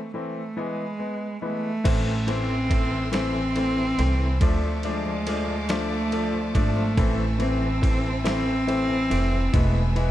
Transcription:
0.00 0.11 A3 medium
0.14 0.40 E3 medium
0.14 0.40 A3 soft
0.14 0.60 A3 medium
0.14 0.41 C4 medium
0.57 0.83 E3 medium
0.57 0.83 G#3 medium
0.57 1.42 G#3 medium
0.57 0.83 B3 medium
0.99 1.26 G#3 medium
0.99 1.26 B3 medium
1.42 1.68 E3 medium
1.42 1.68 G#3 medium
1.42 2.31 A3 medium
1.42 1.69 B3 medium
1.84 3.95 A1 medium
1.84 2.11 E3 medium
1.84 2.05 E3 medium
1.84 2.11 A3 medium
1.84 2.11 C4 medium
1.84 2.69 C4 medium
1.84 4.39 A4 medium
1.84 4.39 E5 medium
1.84 4.39 C6 medium
1.84 4.39 E6 medium
1.84 kick loud
1.84 crash medium
1.84 ride medium
2.06 2.48 E3 medium
2.27 2.54 E3 medium
2.27 2.54 A3 medium
2.27 3.55 A3 medium
2.27 2.54 C4 medium
2.27 3.13 C4 loud
2.27 ride soft
2.49 2.90 E3 medium
2.70 2.96 E3 medium
2.70 2.96 A3 medium
2.70 3.12 C4 medium
2.70 2.97 C4 medium
2.70 kick medium
2.70 ride medium
2.91 3.11 E3 medium
3.12 3.39 E3 medium
3.12 3.33 E3 medium
3.12 3.39 A3 medium
3.12 3.39 C4 medium
3.12 3.97 C4 medium
3.12 4.37 C4 loud
3.12 snare medium
3.12 ride medium
3.34 3.76 E3 medium
3.55 3.82 E3 medium
3.55 6.11 A3 medium
3.55 3.82 A3 medium
3.55 3.82 C4 medium
3.55 ride soft
3.77 4.19 E3 medium
3.98 4.39 C2 medium
3.98 4.25 E3 medium
3.98 4.25 A3 medium
3.98 4.41 C4 medium
3.98 4.25 C4 medium
3.98 ride medium
4.20 4.40 E3 medium
4.41 6.51 D2 medium
4.41 4.61 F3 medium
4.41 4.68 F3 medium
4.41 4.68 A3 medium
4.41 4.87 A3 medium
4.41 5.25 D4 medium
4.41 4.68 D4 loud
4.41 6.95 F4 medium
4.41 6.95 D5 medium
4.41 9.50 A5 medium
4.41 6.95 D6 medium
4.41 kick loud
4.41 ride medium
4.62 5.04 F3 medium
4.83 5.10 F3 medium
4.83 5.73 G#3 medium
4.83 5.10 A3 medium
4.83 5.11 D4 medium
4.83 ride soft
5.05 5.46 F3 medium
5.26 5.53 F3 medium
5.26 5.53 A3 medium
5.26 5.69 D4 medium
5.26 5.53 D4 medium
5.26 snare soft
5.26 ride medium
5.48 5.68 F3 medium
5.69 5.89 F3 medium
5.69 5.95 F3 medium
5.69 5.96 A3 medium
5.69 6.55 A3 loud
5.69 5.96 D4 medium
5.69 6.53 D4 medium
5.69 snare loud
5.69 ride medium
5.90 6.32 F3 medium
6.11 6.38 F3 medium
6.11 7.39 A3 medium
6.11 6.38 A3 medium
6.11 6.39 D4 medium
6.11 ride soft
6.33 6.75 F3 medium
6.54 6.95 G#1 medium
6.54 6.81 F3 medium
6.54 6.81 A3 medium
6.54 7.44 A3 medium
6.54 6.97 D4 medium
6.54 6.81 D4 medium
6.54 kick medium
6.54 ride medium
6.76 6.97 F3 medium
6.97 9.07 A1 loud
6.97 7.23 E3 medium
6.97 7.18 E3 medium
6.97 7.23 A3 medium
6.97 7.24 C4 medium
6.97 7.82 E4 medium
6.97 9.51 C5 medium
6.97 9.51 E5 medium
6.97 10.11 E6 medium
6.97 kick loud
6.97 ride medium
7.18 7.60 E3 medium
7.39 7.66 E3 medium
7.39 7.66 A3 medium
7.39 7.66 C4 medium
7.39 8.67 C4 medium
7.39 8.27 C4 medium
7.39 ride soft
7.61 8.04 E3 medium
7.81 8.08 E3 medium
7.81 8.08 A3 medium
7.81 8.09 C4 medium
7.81 8.26 E4 medium
7.81 kick medium
7.81 ride medium
8.04 8.25 E3 medium
8.24 8.51 E3 medium
8.24 8.46 E3 medium
8.24 8.51 A3 medium
8.24 8.51 C4 medium
8.24 9.58 C4 loud
8.24 9.11 E4 medium
8.24 snare loud
8.24 ride medium
8.46 8.89 E3 medium
8.67 8.94 E3 medium
8.67 8.94 A3 medium
8.67 8.94 C4 medium
8.67 9.53 C4 medium
8.67 ride soft
8.89 9.32 E3 medium
9.10 9.51 F1 medium
9.10 9.37 E3 medium
9.10 9.37 A3 medium
9.10 9.37 C4 medium
9.10 9.96 E4 medium
9.10 ride medium
9.32 10.11 E3 medium
9.53 10.11 E1 loud
9.53 9.79 E3 medium
9.53 9.80 G#3 medium
9.53 9.89 A3 medium
9.53 9.80 B3 medium
9.53 9.74 B3 medium
9.53 10.11 G#4 medium
9.53 10.11 B4 medium
9.53 10.11 E5 medium
9.53 10.11 G#5 medium
9.53 kick loud
9.53 ride medium
9.75 10.11 B3 medium
9.90 9.99 A3 medium
9.95 10.11 E3 medium
9.95 10.11 G#3 medium
9.95 10.11 B3 medium
9.95 10.11 E4 medium
9.95 ride soft

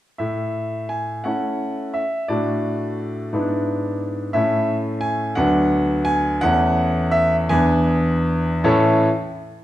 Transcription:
0.18 1.22 A2 soft
0.18 0.90 E5 medium
0.89 1.25 G#5 medium
1.24 2.00 A3 soft
1.24 2.00 C#4 soft
1.24 2.01 E4 soft
1.24 1.94 F#5 medium
1.94 2.25 E5 medium
2.28 3.30 A2 soft
2.28 3.30 A3 soft
2.28 3.29 D4 soft
2.28 3.30 F#4 soft
2.28 4.01 D5 medium
3.33 4.32 G#2 medium
3.33 4.31 B3 soft
3.33 4.31 D4 soft
3.33 4.32 E4 soft
4.33 5.34 A2 medium
4.33 5.33 A3 soft
4.33 5.33 C#4 soft
4.33 5.33 E4 soft
4.33 4.75 E5 medium
5.01 5.33 G#5 medium
5.35 6.39 D2 medium
5.35 6.38 F#3 medium
5.35 6.38 B3 medium
5.35 6.38 D4 soft
5.35 6.06 F#5 medium
6.05 6.41 G#5 loud
6.41 7.48 E2 medium
6.41 7.47 E3 medium
6.41 7.47 A3 medium
6.41 7.47 C#4 medium
6.41 7.09 F#5 medium
7.11 7.34 E5 loud
7.49 8.62 E2 medium
7.49 8.62 E3 medium
7.49 8.62 B3 medium
7.49 8.63 D4 medium
7.49 8.66 G#5 loud
8.64 9.06 A2 medium
8.64 9.06 E3 medium
8.64 9.06 C#4 medium
8.64 9.06 E4 medium
8.64 9.07 A4 medium
8.64 9.07 C#5 medium
8.64 9.06 A5 medium

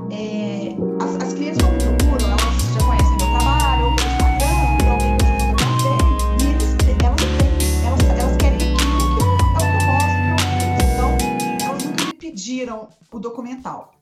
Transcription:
0.00 0.74 B2 medium
0.00 0.77 B2 medium
0.00 0.74 F#3 medium
0.00 1.56 F#3 medium
0.00 0.75 G#3 medium
0.00 0.77 G#3 medium
0.00 0.76 C#4 medium
0.00 0.77 E4 medium
0.00 1.56 E4 medium
0.00 0.77 A#4 medium
0.00 0.78 A#4 medium
0.78 1.59 F#3 medium
0.78 1.59 C#4 medium
0.78 1.60 E4 medium
0.78 1.60 G4 medium
0.78 1.61 A#4 medium
1.55 4.73 B2 medium
1.55 4.74 B3 medium
1.55 4.75 D#4 medium
1.60 1.98 B1 loud
1.60 4.80 B2 medium
1.60 4.77 B2 medium
1.60 4.77 C#3 medium
1.60 4.76 A#3 medium
1.60 4.77 C#4 medium
1.60 7.16 D#4 medium
1.60 4.77 C#5 loud
1.60 kick loud
1.60 closed hi-hat medium
1.80 closed hi-hat soft
2.00 2.61 B1 loud
2.00 2.19 G#3 medium
2.00 kick medium
2.00 closed hi-hat medium
2.19 3.19 A#3 medium
2.19 closed hi-hat soft
2.39 3.99 C#4 medium
2.39 2.49 C#6 loud
2.39 clap loud
2.39 closed hi-hat medium
2.59 2.79 B2 loud
2.59 closed hi-hat medium
2.80 2.99 B1 loud
2.80 3.60 D#3 medium
2.80 3.22 B5 loud
2.80 closed hi-hat medium
2.99 4.16 B1 loud
2.99 kick medium
2.99 closed hi-hat soft
3.19 3.40 G#3 medium
3.19 3.99 A#5 loud
3.19 closed hi-hat medium
3.40 4.88 A#3 medium
3.40 closed hi-hat soft
3.60 4.40 D#3 medium
3.60 closed hi-hat medium
4.00 4.88 C#4 medium
4.00 4.41 F#5 loud
4.00 clap loud
4.00 closed hi-hat medium
4.20 4.77 B1 loud
4.20 kick medium
4.20 closed hi-hat medium
4.40 6.00 D#3 medium
4.40 5.20 G#5 loud
4.40 open hi-hat medium
4.78 5.18 B1 loud
4.78 7.28 G#2 medium
4.78 7.97 F#3 medium
4.78 7.15 G#3 medium
4.78 7.17 G#3 medium
4.78 7.16 F#4 medium
4.78 7.17 A#4 medium
4.78 kick loud
4.78 closed hi-hat medium
4.84 4.88 B4 medium
4.90 7.21 C5 medium
5.00 closed hi-hat soft
5.19 5.58 B1 loud
5.19 6.39 C4 medium
5.19 5.51 G#5 medium
5.19 kick loud
5.19 closed hi-hat medium
5.39 closed hi-hat soft
5.54 5.62 C#6 medium
5.59 5.98 B2 loud
5.59 7.28 D#4 medium
5.59 6.40 C6 loud
5.59 clap loud
5.59 closed hi-hat medium
5.79 closed hi-hat medium
5.99 6.77 B1 loud
5.99 6.79 G#3 medium
5.99 kick loud
5.99 closed hi-hat medium
6.19 closed hi-hat soft
6.39 7.28 C4 medium
6.39 closed hi-hat medium
6.60 closed hi-hat soft
6.79 7.37 D2 loud
6.79 7.28 G#3 medium
6.79 kick loud
6.79 closed hi-hat medium
7.00 kick loud
7.18 7.99 D3 medium
7.18 10.76 D3 medium
7.18 8.00 D3 medium
7.18 7.99 A3 medium
7.18 8.00 E4 medium
7.18 8.00 F#4 medium
7.18 clap loud
7.18 closed hi-hat medium
7.22 8.01 C5 medium
7.40 7.82 D2 loud
7.40 kick loud
7.40 closed hi-hat medium
7.60 8.08 F#3 medium
7.60 open hi-hat medium
7.80 7.99 E2 loud
7.96 10.74 B2 medium
7.96 10.75 G#3 medium
7.96 kick loud
8.00 8.38 B1 loud
8.00 10.78 B2 medium
8.00 10.77 C#3 medium
8.00 10.77 F3 medium
8.00 10.77 B3 medium
8.00 10.76 D4 medium
8.00 10.78 C#5 loud
8.00 closed hi-hat medium
8.20 closed hi-hat soft
8.40 9.17 B1 loud
8.40 8.60 A3 medium
8.40 kick loud
8.40 closed hi-hat medium
8.60 9.58 B3 medium
8.60 closed hi-hat soft
8.74 8.83 C6 medium
8.79 10.38 D4 medium
8.79 9.21 C#6 loud
8.79 clap loud
8.79 closed hi-hat medium
9.00 closed hi-hat medium
9.20 9.39 F#2 loud
9.20 9.98 F3 medium
9.20 9.58 B5 loud
9.20 closed hi-hat medium
9.39 10.75 F#2 loud
9.39 kick medium
9.39 closed hi-hat medium
9.59 10.88 B3 medium
9.59 10.42 A5 loud
9.59 closed hi-hat medium
9.80 closed hi-hat medium
9.99 10.88 F3 medium
9.99 closed hi-hat medium
10.39 10.88 D4 medium
10.39 11.23 F#5 loud
10.39 clap loud
10.39 closed hi-hat medium
10.60 closed hi-hat medium
10.76 11.18 B1 loud
10.76 12.11 B2 medium
10.76 11.18 B2 medium
10.76 12.11 F#3 medium
10.76 12.11 G#3 medium
10.76 12.11 C#4 medium
10.76 kick loud
10.76 open hi-hat medium
10.80 12.11 E3 medium
10.80 12.11 F#3 medium
10.80 12.11 G#3 medium
10.80 12.11 C#4 medium
10.80 12.11 E4 medium
10.80 12.11 A#4 medium
11.19 12.11 B2 medium
11.19 11.60 G#5 medium
11.19 closed hi-hat medium
11.40 closed hi-hat soft
11.59 12.11 E4 medium
11.59 11.70 G#5 medium
11.59 closed hi-hat medium
11.80 closed hi-hat soft
11.99 12.11 F#4 medium
11.99 12.11 C#6 loud
11.99 clap loud
11.99 closed hi-hat medium

